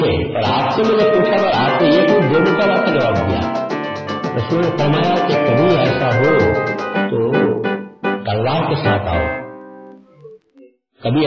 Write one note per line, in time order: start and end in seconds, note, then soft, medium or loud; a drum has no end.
0.45 0.96 C3 medium
0.45 0.67 G3 medium
0.45 0.68 A#3 soft
0.45 0.57 D#4 soft
0.45 0.68 D#4 medium
0.45 0.57 A#4 soft
0.45 0.57 C5 soft
0.45 0.58 D#5 soft
0.45 pandeiro medium
0.45 shaker medium
0.45 surdo medium
0.59 0.71 A#4 medium
0.59 0.71 C5 soft
0.59 0.71 D#5 medium
0.59 pandeiro soft
0.59 shaker soft
0.71 0.97 G3 medium
0.71 0.97 A#3 medium
0.71 0.97 D#4 medium
0.71 muted cavaquinho stroke soft
0.71 pandeiro medium
0.71 shaker medium
0.83 0.97 A#4 medium
0.83 0.97 C5 medium
0.83 0.97 D#5 medium
0.83 pandeiro medium
0.83 shaker medium
0.83 surdo soft
0.99 1.51 G2 medium
0.99 1.45 C3 medium
0.99 1.24 D#4 soft
0.99 1.25 A#4 soft
0.99 1.26 C5 soft
0.99 1.54 D#5 medium
0.99 1.26 D#5 soft
0.99 pandeiro medium
0.99 shaker medium
0.99 surdo medium
1.13 1.49 G3 medium
1.13 1.49 A#3 medium
1.13 1.49 D#4 medium
1.13 pandeiro soft
1.13 shaker soft
1.25 1.38 D#4 medium
1.25 1.38 A#4 medium
1.25 1.38 C5 medium
1.25 1.36 D#5 medium
1.25 pandeiro medium
1.38 1.52 A#4 medium
1.38 1.51 C5 medium
1.38 1.51 D#5 medium
1.38 pandeiro medium
1.38 shaker medium
1.38 surdo soft
1.52 2.05 B2 medium
1.52 1.89 G3 soft
1.52 1.90 B3 medium
1.52 1.65 D4 soft
1.52 1.90 D4 medium
1.52 1.66 G4 soft
1.52 1.69 B4 medium
1.52 1.66 B4 soft
1.52 1.66 D5 soft
1.52 pandeiro medium
1.52 shaker medium
1.52 surdo medium
1.67 1.79 G4 soft
1.67 1.79 B4 medium
1.67 1.81 C5 medium
1.67 1.79 D5 medium
1.67 pandeiro soft
1.67 shaker soft
1.67 surdo soft
1.80 2.21 D5 medium
1.80 muted cavaquinho stroke soft
1.80 pandeiro medium
1.91 2.29 G3 medium
1.91 2.30 B3 medium
1.91 2.30 D4 medium
1.91 2.19 G4 soft
1.91 2.19 B4 medium
1.91 2.18 D5 medium
1.91 pandeiro medium
1.91 shaker medium
1.91 surdo soft
2.08 2.59 B2 soft
2.08 pandeiro medium
2.08 shaker medium
2.08 surdo medium
2.21 2.32 G4 medium
2.21 2.33 B4 medium
2.21 2.27 C5 medium
2.21 2.33 D5 medium
2.21 pandeiro soft
2.21 shaker soft
2.33 2.59 G3 medium
2.33 2.59 B3 medium
2.33 2.46 D4 soft
2.33 2.59 D4 medium
2.33 2.46 G4 soft
2.33 3.38 A#4 medium
2.33 2.44 B4 medium
2.33 2.43 D5 medium
2.33 pandeiro medium
2.44 2.60 G4 medium
2.44 2.59 B4 medium
2.44 2.58 D5 medium
2.44 pandeiro medium
2.44 shaker medium
2.44 surdo soft
2.61 3.13 C3 medium
2.61 2.70 G3 medium
2.61 2.70 A#3 soft
2.61 2.73 E4 soft
2.61 2.71 E4 medium
2.61 2.74 A#4 soft
2.61 2.74 C5 soft
2.61 2.74 E5 soft
2.61 pandeiro medium
2.61 shaker medium
2.61 surdo medium
2.75 2.85 G3 medium
2.75 2.85 A#3 medium
2.75 2.85 E4 medium
2.75 2.86 A#4 soft
2.75 2.85 C5 medium
2.75 2.86 E5 medium
2.75 pandeiro soft
2.75 shaker soft
2.86 3.25 G3 medium
2.86 3.25 A#3 soft
2.86 3.25 E4 medium
2.86 muted cavaquinho stroke soft
2.86 pandeiro medium
2.99 3.14 A#4 soft
2.99 3.13 C5 medium
2.99 3.13 E5 medium
2.99 pandeiro medium
2.99 shaker medium
2.99 surdo soft
3.15 3.67 G2 medium
3.15 3.62 C3 medium
3.15 3.40 E4 soft
3.15 3.41 A#4 soft
3.15 3.42 C5 soft
3.15 3.42 E5 soft
3.15 pandeiro medium
3.15 shaker medium
3.15 surdo medium
3.30 3.66 G3 medium
3.30 3.66 A#3 medium
3.30 3.66 E4 medium
3.30 pandeiro soft
3.30 shaker soft
3.41 3.54 E4 medium
3.41 3.55 A#4 medium
3.41 3.54 C5 medium
3.41 3.53 E5 medium
3.41 pandeiro medium
3.41 shaker medium
3.54 3.69 A#4 soft
3.54 3.68 C5 medium
3.54 3.68 E5 medium
3.54 pandeiro medium
3.54 shaker medium
3.54 surdo soft
3.69 4.21 D3 medium
3.69 4.06 A3 medium
3.69 4.06 C4 medium
3.69 3.82 F#4 soft
3.69 4.07 F#4 medium
3.69 3.82 A4 soft
3.69 3.82 C5 soft
3.69 3.82 D5 medium
3.69 pandeiro medium
3.69 shaker medium
3.69 surdo medium
3.83 3.95 A4 soft
3.83 3.94 C5 medium
3.83 3.95 D5 medium
3.83 pandeiro soft
3.83 shaker soft
3.83 surdo soft
3.95 muted cavaquinho stroke soft
3.95 pandeiro soft
3.95 shaker medium
4.07 4.19 A3 medium
4.07 4.19 C4 medium
4.07 4.19 F#4 medium
4.07 4.36 A4 medium
4.07 4.35 C5 medium
4.07 4.35 D5 medium
4.07 pandeiro medium
4.07 shaker medium
4.07 surdo soft
4.24 4.76 A2 medium
4.24 4.70 D3 medium
4.24 4.47 A3 medium
4.24 4.47 C4 soft
4.24 4.47 F#4 medium
4.24 pandeiro medium
4.24 shaker medium
4.24 surdo medium
4.37 4.49 A4 medium
4.37 4.49 C5 medium
4.37 4.50 D5 medium
4.37 pandeiro soft
4.37 shaker soft
4.50 4.76 A3 medium
4.50 4.76 C4 soft
4.50 4.63 F#4 soft
4.50 4.76 F#4 medium
4.50 4.63 A4 soft
4.50 4.62 C5 medium
4.50 4.61 D5 soft
4.50 pandeiro medium
4.50 shaker medium
4.62 4.77 A4 soft
4.62 4.76 C5 medium
4.62 4.76 D5 medium
4.62 pandeiro medium
4.62 shaker medium
4.62 surdo soft
4.78 5.30 D3 medium
4.78 4.87 G3 medium
4.78 4.87 B3 soft
4.78 4.91 F4 soft
4.78 4.87 F4 medium
4.78 4.91 G4 soft
4.78 4.91 B4 soft
4.78 4.91 D5 soft
4.78 pandeiro medium
4.78 shaker medium
4.78 surdo medium
4.92 5.02 G3 medium
4.92 5.02 B3 medium
4.92 5.02 F4 medium
4.92 5.03 G4 soft
4.92 5.03 B4 medium
4.92 5.03 D5 medium
4.92 pandeiro soft
4.92 shaker soft
5.03 5.41 G3 soft
5.03 5.42 B3 soft
5.03 5.42 F4 medium
5.03 muted cavaquinho stroke soft
5.03 pandeiro medium
5.03 shaker medium
5.16 5.31 G4 soft
5.16 5.30 B4 medium
5.16 5.30 D5 medium
5.16 pandeiro medium
5.16 shaker medium
5.16 surdo soft
5.31 5.84 D3 medium
5.31 5.57 F4 soft
5.31 5.57 G4 soft
5.31 5.58 B4 medium
5.31 5.88 D5 loud
5.31 5.58 D5 soft
5.31 pandeiro medium
5.31 shaker medium
5.31 surdo medium
5.46 5.83 G3 medium
5.46 5.83 B3 medium
5.46 5.83 F4 medium
5.46 pandeiro soft
5.46 shaker soft
5.57 5.71 F4 medium
5.57 5.71 G4 medium
5.57 5.70 B4 medium
5.57 5.69 D5 medium
5.57 pandeiro medium
5.70 5.85 G4 medium
5.70 5.85 B4 medium
5.70 5.84 D5 medium
5.70 pandeiro medium
5.70 shaker medium
5.70 surdo soft
5.85 6.38 C3 medium
5.85 6.12 G3 medium
5.85 6.12 C4 medium
5.85 5.99 D#4 soft
5.85 6.12 D#4 medium
5.85 5.99 G4 medium
5.85 6.13 B4 medium
5.85 5.99 C5 medium
5.85 5.99 D#5 medium
5.85 pandeiro medium
5.85 shaker medium
5.85 surdo medium
6.00 6.12 G4 medium
6.00 6.12 C5 medium
6.00 6.13 D#5 medium
6.00 pandeiro soft
6.00 shaker soft
6.00 surdo soft
6.11 6.65 C5 medium
6.11 muted cavaquinho stroke soft
6.11 pandeiro medium
6.11 shaker medium
6.24 6.63 G3 medium
6.24 6.63 C4 medium
6.24 6.63 D#4 medium
6.24 6.53 G4 medium
6.24 6.53 C5 medium
6.24 6.53 D#5 medium
6.24 pandeiro medium
6.24 shaker medium
6.24 surdo soft
6.39 6.95 G#2 medium
6.39 pandeiro medium
6.39 shaker medium
6.39 surdo medium
6.54 6.66 G4 medium
6.54 6.67 C5 medium
6.54 6.67 D#5 medium
6.54 pandeiro soft
6.54 shaker soft
6.66 6.93 G3 medium
6.66 6.93 C4 medium
6.66 6.80 D#4 soft
6.66 6.93 D#4 medium
6.66 6.80 G4 soft
6.66 6.72 C5 medium
6.66 6.79 C5 soft
6.66 pandeiro medium
6.66 shaker medium
6.78 6.93 G4 medium
6.78 6.93 B4 medium
6.78 6.93 C5 medium
6.78 6.93 D#5 medium
6.78 pandeiro medium
6.78 shaker medium
6.78 surdo soft
6.94 7.05 G2 medium
6.94 7.04 G3 medium
6.94 7.04 B3 medium
6.94 7.04 D4 medium
6.94 7.03 G4 medium
6.94 7.03 B4 medium
6.94 7.01 B4 medium
6.94 7.03 D5 medium
6.94 surdo medium
7.33 7.45 G2 medium
7.33 7.44 G3 medium
7.33 7.43 B3 medium
7.33 7.44 D4 medium
7.33 7.43 G4 medium
7.33 7.40 B4 medium
7.33 7.44 B4 medium
7.33 7.44 D5 medium
7.33 surdo medium
7.63 7.74 G2 medium
7.63 7.72 G3 medium
7.63 7.72 B3 medium
7.63 7.72 D4 medium
7.63 7.72 G4 medium
7.63 7.70 B4 medium
7.63 7.72 B4 medium
7.63 7.72 D5 medium
7.63 surdo medium
8.03 8.14 G2 medium
8.03 8.12 G3 medium
8.03 8.12 B3 medium
8.03 8.12 D4 medium
8.03 8.13 G4 medium
8.03 8.10 B4 medium
8.03 8.13 B4 medium
8.03 8.13 D5 medium
8.03 surdo medium
8.84 8.95 G2 medium
8.84 8.94 G3 medium
8.84 8.94 B3 medium
8.84 8.93 D4 medium
8.84 8.94 G4 medium
8.84 8.91 B4 medium
8.84 8.94 B4 medium
8.84 8.94 D5 medium
8.84 surdo medium
9.11 9.90 C3 medium
9.11 9.90 G3 medium
9.11 9.90 C4 medium
9.11 9.34 D#4 medium
9.11 9.90 D#4 medium
9.11 9.34 G4 medium
9.11 9.37 C5 medium
9.11 9.34 C5 medium
9.11 9.35 D#5 medium
9.11 surdo medium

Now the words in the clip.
تھے اور آپ سے میں نے پوچھا تو آپ نے یہ کوئی دو مرتبہ کا جواب دیا؟ رسول نے فرمایا کہ کبھی ایسا ہو تو تلوار کے ساتھ آؤ۔ کبھی